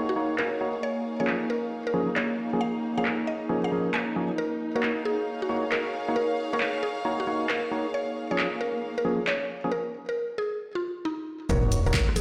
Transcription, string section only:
Already playing: D#4 G#4 C#5 F5
0.83 A#3 D#4
4.62 G#4
4.73 F5
4.89 C#5
7.94 A#3

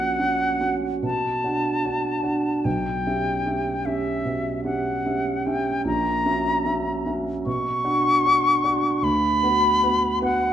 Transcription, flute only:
Already playing: F#5
1.04 A5
2.65 G5
3.85 E5
4.65 F#5
5.46 G5
5.86 A#5
7.46 C#6
9.04 B5
10.23 F#5

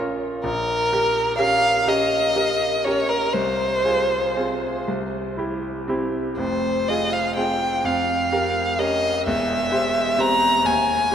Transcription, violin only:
0.45 A#4
1.38 F5
1.88 D#5
2.84 C#5
3.08 A#4
3.32 C5
6.38 C5
6.88 D#5
7.12 F5
7.36 G5
7.85 F5
8.79 D#5
9.27 E5
10.20 A#5
10.66 G#5

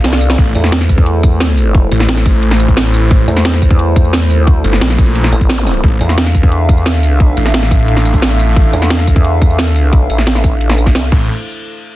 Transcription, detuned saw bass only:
0.38 A1
1.92 A1
2.77 A1
4.64 G1
4.81 A#1
5.84 A1
7.37 A1
8.22 A1
8.56 A1
11.12 A1

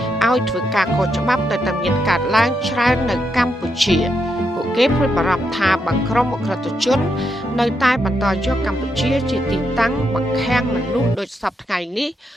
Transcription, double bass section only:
Already playing: A1
0.88 D2
1.87 G1
2.87 E1
3.88 F1
4.89 E1
5.90 A1
6.92 G1
7.94 C2
8.45 C2
8.95 F1
9.45 F1
9.97 A1
10.47 A1
10.98 A#1

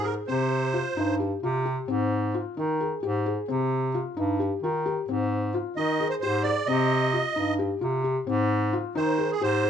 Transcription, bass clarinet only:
Already playing: G#2
0.28 C3
0.96 G2
1.43 C3
1.88 G#2
2.57 D#3
3.02 G#2
3.48 C3
4.17 G2
4.63 D#3
5.08 G#2
5.76 D#3
6.22 G#2
6.68 C3
7.36 G2
7.82 C3
8.27 G#2
8.96 D#3
9.41 G#2

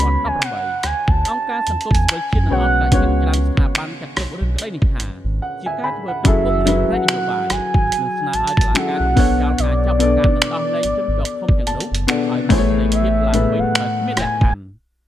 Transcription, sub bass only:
Already playing: C#2
0.24 D2
0.83 D2
1.08 D2
1.67 E2
1.91 E2
2.33 F#2
2.50 B1
2.92 C#2
3.57 B1
4.17 B1
4.41 B1
5.00 G#1
5.24 G#1
6.25 F#1
6.91 G#1
7.50 G#1
7.74 G#1
8.34 A1
8.57 A1
8.99 B1
9.17 B1
9.59 B1
10.24 G#1
10.84 G#1
11.08 G#1
11.67 F#1
11.91 F#1
12.50 A1
13.58 E1
14.17 E1
14.41 E1

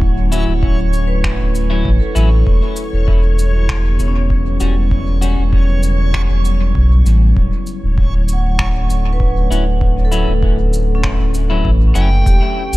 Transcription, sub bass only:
Already playing: D1
0.48 D1
1.40 D1
1.85 A1
2.16 A1
2.47 E1
2.93 E1
3.99 E1
4.61 E1
5.38 E1
6.30 E1
6.75 B1
7.06 A1
7.37 D1
7.84 D1
8.90 D1
9.50 D1
10.28 D1
11.20 D1
11.65 A1
11.96 F#1
12.26 E1
12.73 E1

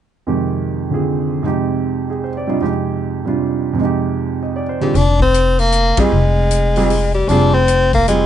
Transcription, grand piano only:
0.27 F2 C3 D#3 G#3 G4
0.91 D3 C4 F4 G#4
1.43 F2 C3 G#3 D#4
1.47 G4
2.10 G#4
2.24 C5
2.37 D5
2.47 C3 G3 D4 F4 D#5
2.61 F2 C3 G#3 D#4 G4
3.25 C3 G3 D4 F4
3.73 F2 C3
3.79 G#3 D#4
3.84 G4
4.43 D#5
4.56 D5
4.69 C5
4.81 D3 C4 F4 G#4
5.98 G3 C4 F4 G#4
6.77 G3 C4 F4 G#4
7.30 G3 C4 F4 G#4
8.08 G3 C4 F4 G#4

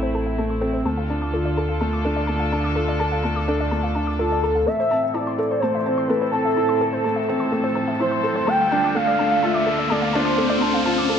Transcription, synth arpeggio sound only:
0.03 C5
0.15 A5
0.26 E5
0.38 A5
0.50 C6
0.61 A4
0.73 C5
0.86 A5
0.97 F5
1.11 A5
1.22 D6
1.34 A4
1.45 D5
1.57 A5
1.69 F5
1.81 A5
1.93 D6
2.05 A4
2.16 D5
2.27 A5
2.40 F5
2.52 A5
2.64 D6
2.76 A4
2.88 D5
3.00 A5
3.12 F5
3.24 A5
3.36 D6
3.48 A4
3.60 D5
3.71 A5
3.83 F5
3.95 A5
4.07 D6
4.19 A4
4.32 D5
4.44 A5
4.55 F5
4.67 A4
4.80 C5
4.91 A5
5.03 E5
5.15 A5
5.27 C6
5.39 A4
5.51 C5
5.62 A5
5.75 E5
5.86 A5
5.98 C6
6.10 A4
6.22 C5
6.33 A5
6.45 E5
6.57 A5
6.69 C6
6.81 A4
6.93 C5
7.04 A5
7.16 E5
7.29 A5
7.40 C6
7.52 A4
7.64 C5
7.75 A5
7.88 E5
8.00 A5
8.12 C6
8.23 A4
8.36 C5
8.47 A5
8.60 F5
8.72 A5
8.84 D6
8.95 A4
9.07 D5
9.19 A5
9.31 F5
9.43 A5
9.54 D6
9.66 A4
9.78 D5
9.90 A5
10.02 F5
10.13 A5
10.25 D6
10.38 A4
10.50 D5
10.62 A5
10.74 F5
10.86 A5
10.98 D6
11.09 A4

